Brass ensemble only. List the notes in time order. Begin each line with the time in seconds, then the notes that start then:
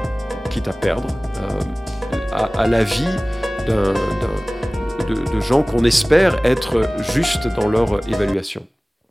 Already playing: C3 G#3 A#3 G4
2.13 G#3 A#3 F4 F#4
6.30 C3 A#3 G4